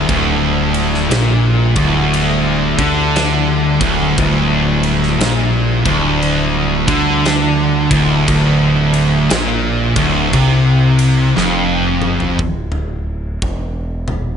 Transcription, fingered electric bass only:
0.09 D1
1.11 A#1
1.76 D1
2.79 D2
3.81 D1
4.18 D1
5.20 A#1
5.86 D1
6.89 D2
7.91 D1
8.28 D1
9.31 A#1
9.96 D1
10.34 C2
11.37 F1
12.40 D1
13.42 E1

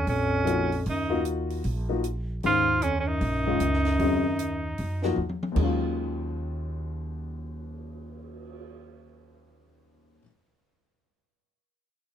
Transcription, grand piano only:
0.44 F3 A#3 D#4 F#4
1.09 A#3 D#4 F4 F#4
1.89 F3 A#3 D#4 F#4
2.44 D#3 G#3 C#4 F4
3.46 D#3 G#3 C#4 F4
4.00 C#3 F#3 C4 D#4
5.04 F3 A#3 D#4 F#4
5.52 D#2 D#3
5.56 F#3 G#3
5.61 C#4 F4

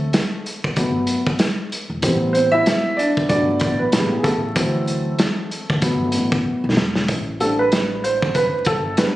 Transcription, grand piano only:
Already playing: A3 A4
0.76 F#3 A3 B3
2.03 G3 B3 C4
2.33 C4 C5
2.52 E4 E5
2.97 D4 D5
3.29 F#3 A3 B3 D4 D5
3.79 B3 B4
3.93 C#3 G3 B3
4.17 G#4
4.23 A3 A4
4.56 E3 F#3 C4
5.82 F#3 A3 B3
7.40 G3 A3 C4 D4 A4
7.59 B4
8.04 C5
8.35 B4
8.67 A4
8.98 G3 B3 C4 D4 B4

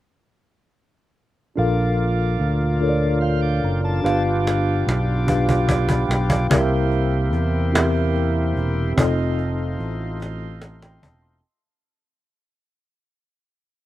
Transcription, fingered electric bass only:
1.58 A#1
2.40 D2
3.64 F#1
4.04 G1
4.87 B1
6.09 B1
6.51 C2
7.33 E2
8.56 E1
8.98 F1
9.79 A1
11.03 E1

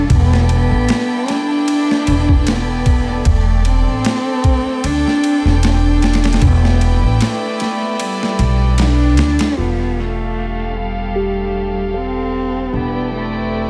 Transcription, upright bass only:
0.10 E1
0.71 A1
2.08 E1
3.26 E1
3.87 A1
4.84 D2
5.45 E1
6.42 E1
7.03 A1
8.39 B1
9.18 D2
9.58 E1
12.73 E1

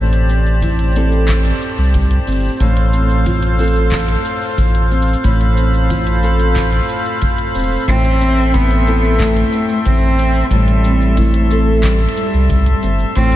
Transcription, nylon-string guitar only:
Already playing: A2 C4 E4 A4
0.29 C4
0.63 E4
0.96 C4 E4 A4
2.27 C4
2.60 A2
2.93 C4
3.26 F4
3.59 C4 F4 A4
4.91 C4
5.24 A2
5.57 C4
5.90 F4
6.23 C4 F4 A4
7.55 C4
7.88 A2
8.21 C4
8.54 E4
8.87 E4 A4
10.19 C4
10.51 A2
10.85 C4
11.18 E4
11.51 C4 E4 A4
12.83 C4
13.16 A2

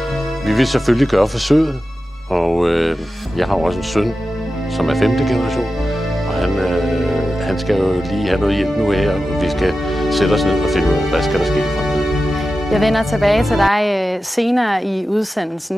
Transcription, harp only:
0.10 C#3
0.41 C#4
3.26 A2
3.57 A2
3.89 A2
4.20 A2
4.53 A2
4.85 A3
5.17 A2
5.48 A2
5.79 A2
6.12 A2
6.43 A2
6.74 A2
7.06 A2
7.37 A3
7.69 A2
8.00 A2
8.31 D3
8.63 D3
8.95 D3
9.27 D3
9.58 D3
9.89 D4
10.22 D3
10.53 D3
10.85 D3
11.16 D3
11.48 D3
11.79 D3
12.10 D3
12.43 D4
12.74 D3
13.05 D3
13.36 A2

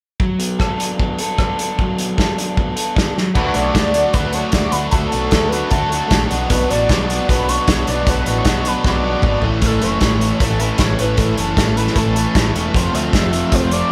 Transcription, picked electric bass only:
3.35 D2
3.55 B1
3.75 D2
4.14 D2
4.53 D2
4.73 D2
4.92 D2
5.14 B1
5.32 D2
5.72 D2
6.11 A#1
6.31 B1
6.50 B1
6.71 A1
6.90 B1
7.29 B1
7.68 B1
7.88 B1
8.07 B1
8.26 A1
8.45 B1
8.85 B1
9.23 G#1
9.44 A1
9.62 A1
9.83 F#1
10.02 A1
10.40 A1
10.79 A1
11.00 A1
11.18 A1
11.38 F#1
11.57 A1
11.96 A1
12.35 A1
12.54 E1
12.75 F1
12.94 D2
13.13 F1
13.52 F1

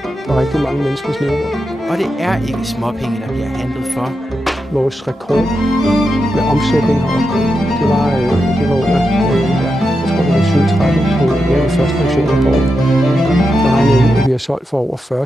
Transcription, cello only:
0.03 F4
0.16 G4
0.28 A4
0.53 G4
0.66 F4
0.79 G4
1.04 A4
1.16 A#4
1.28 A4
1.53 G4
1.66 F4
1.78 E4
2.04 D4
2.28 C4
2.53 A#3
2.78 A3
3.04 A#3
3.29 C4
5.33 A3
5.46 A#3
5.58 C4
5.83 D4
6.08 C4
6.21 A#3
6.33 A3
6.57 C4
6.69 A#3
6.82 A3
7.07 C4
7.20 A#3
7.32 A3
7.57 G3
7.70 A#3
7.82 A3
8.07 G3
8.31 F3
8.57 G3
8.82 F3
9.07 G3
9.20 A3
9.32 E3
9.43 F3
9.56 G3
9.80 A3
10.05 G3
10.17 F3
10.29 E3
10.54 G3
10.67 F3
10.79 E3
11.03 G3
11.16 F3
11.28 E3
11.53 D3
11.66 F3
11.77 E3
12.02 D3
12.28 C3
12.52 D3
12.76 C3
13.02 D3
13.14 E3
13.26 F3
13.39 G3
13.52 A3
13.77 A#3
14.03 A3
14.16 G3

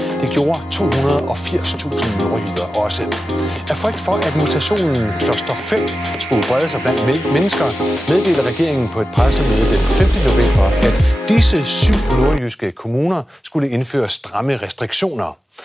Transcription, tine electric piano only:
Already playing: C4 D#4 F4 C5
0.81 C4 D#4 F4 G#4
1.09 C4 D#4 F4 G4
1.91 C4 D#4 F4 G#4
2.19 C4 D#4 F4 G4
3.01 C4 D#4 F4 G#4
3.29 C4 D#4 F4 G4
4.11 C4 D#4 F4 G#4
4.39 C4 D#4 F4 G4
5.21 C4 D#4 F4 G#4
5.76 C4 D#4 F4 G#4
6.32 C4 D#4 F4 G#4
6.87 C4 D#4 F4 G#4
6.98 C4 D#4 F4 G#4
7.25 C4 D#4 F4 G#4
7.52 C4 D#4 F4 G#4
7.80 C4 D#4 F4 G#4
8.07 C4 D#4 F4 G#4
8.35 C4 D#4 F4 G#4
9.18 C4 D#4 F4 G#4
9.62 C4 D#4 F4 G#4
9.90 C4 D#4 F4 G4
10.27 C4 D#4 F4 G#4
10.55 C4 D#4 F4 C5
11.82 C4 D#4 F4 G#4
12.09 C4 D#4 F4 G4

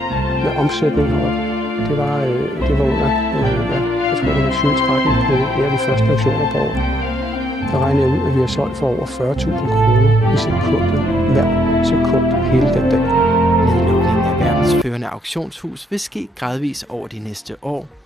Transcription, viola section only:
Already playing: A#3 F4
0.12 A3
2.60 A3 E4
3.43 D4 F4
4.24 C4 E4
5.91 A3 C4
6.76 A#3
7.62 A3
8.49 A3
8.79 A#3
9.08 C4
9.37 C4
9.50 F4
9.64 A4
10.22 G4
10.36 E4
10.50 F4
10.64 E4
10.78 F4
10.93 D4
11.06 E4
12.32 F4
12.46 E4
12.60 D4
12.74 C4
13.02 A#4
13.58 A4
13.72 F4
13.86 G4
13.99 A4
14.13 G4
14.41 F4

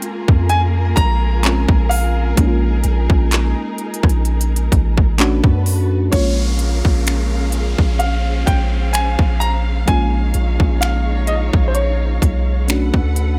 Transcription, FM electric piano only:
Already playing: G#3 C4 C#4 F4
1.43 G#3 C4 C#4 F4
2.35 G#3 A#3 C#4
2.41 D#4
2.47 F4
5.18 A3 C#4 D4 F#4
6.11 G#3 A#3 C#4
6.16 F4
9.86 G3 A#3 C#4
9.91 G#3 F4
12.68 A3 C#4 D4 F#4

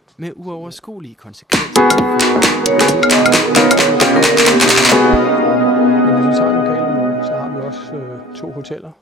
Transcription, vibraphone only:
2.66 C#5
3.11 D#5
3.56 C#5
3.71 C#5
4.16 A#4
4.24 A#4
4.46 G4
4.61 G4

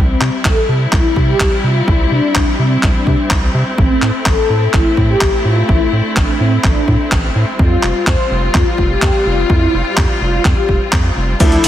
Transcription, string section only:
Already playing: G3 C4 E4
3.78 A3 E4
7.59 G3 F4
11.40 D3 F3 D4 E4 A4

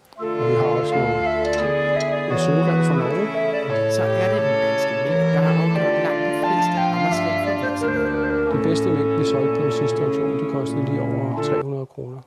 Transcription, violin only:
0.23 F4
0.93 A4
1.63 G#4
2.31 F#4
3.00 E4
3.70 A4
4.03 G4
4.39 A4
5.08 A#4
5.42 A4
5.76 G4
6.10 F4
7.82 D4
8.52 C#4

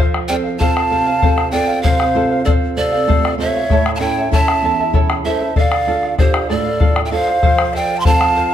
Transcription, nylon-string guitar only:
0.00 F3
0.30 C4 F4 A4
0.60 C4 F4 A4
0.91 C3
1.23 C4 F4 A4
1.53 C4 F4 A4
1.84 C3
2.15 C4 F4 A4
2.45 C4 F4 A4
2.77 C3
3.07 A3 F4 A4
3.38 C3 F4 A4
3.69 A2
3.99 C#4 E4 A4
4.31 C#4 E4 A4
4.62 E2
4.93 C#4 E4 A4
5.25 C#4 E4 A4
5.56 D3
5.87 D4 F4 A4
6.19 D4 F4 A4
6.50 A2
6.81 D4 F4 A4
7.11 D4 F4 A4
7.44 F3
8.06 C4 F4 A4

